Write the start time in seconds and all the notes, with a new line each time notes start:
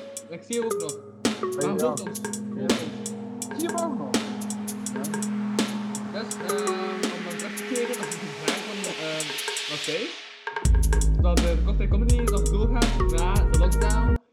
Already playing: G#3 B3 A#4, riser
0.17 closed hi-hat
0.53 closed hi-hat
0.62 cross-stick
0.71 G#4, shaker
0.80 closed hi-hat
0.89 closed hi-hat
1.25 snare, closed hi-hat
1.43 F#4
1.52 shaker
1.61 closed hi-hat
1.79 shaker
1.97 closed hi-hat
2.07 cross-stick
2.15 shaker
2.25 cross-stick, closed hi-hat
2.33 closed hi-hat
2.70 snare, closed hi-hat
2.79 shaker
3.06 closed hi-hat
3.42 closed hi-hat
3.51 cross-stick
3.60 shaker
3.69 cross-stick, closed hi-hat
3.78 closed hi-hat
4.14 snare, closed hi-hat
4.42 shaker
4.50 closed hi-hat
4.68 shaker
4.86 G#4, closed hi-hat
4.96 cross-stick
5.05 shaker
5.14 cross-stick, closed hi-hat
5.22 closed hi-hat
5.59 snare, closed hi-hat
5.68 shaker
5.95 closed hi-hat
6.31 closed hi-hat
6.40 cross-stick
6.49 G#4, shaker
6.58 closed hi-hat
6.67 F#4, closed hi-hat
7.03 snare, closed hi-hat
7.31 shaker
7.40 closed hi-hat
7.58 shaker
7.76 closed hi-hat
7.85 cross-stick
7.94 shaker
8.03 cross-stick, closed hi-hat
8.12 closed hi-hat
8.48 snare, closed hi-hat
8.57 shaker
8.84 closed hi-hat
9.20 closed hi-hat
9.30 cross-stick
9.39 shaker
9.48 cross-stick, closed hi-hat
9.57 closed hi-hat
9.84 closed hi-hat
10.47 cross-stick
10.56 cross-stick
10.65 G#1 G#3 B3 A#4, kick, closed hi-hat, sub drop
10.75 cross-stick
10.83 shaker
10.93 cross-stick, closed hi-hat
11.01 closed hi-hat
11.19 A#1
11.37 snare, closed hi-hat
11.47 shaker
11.91 G#1
12.10 kick, closed hi-hat
12.19 cross-stick
12.28 G#4, shaker
12.37 closed hi-hat
12.46 closed hi-hat
12.64 D#1
12.82 snare, closed hi-hat
13.00 F#4, kick
13.09 shaker
13.18 closed hi-hat
13.36 kick, shaker
13.54 G#1, kick, closed hi-hat
13.63 cross-stick
13.72 shaker
13.81 cross-stick, closed hi-hat
13.90 closed hi-hat
14.08 A#1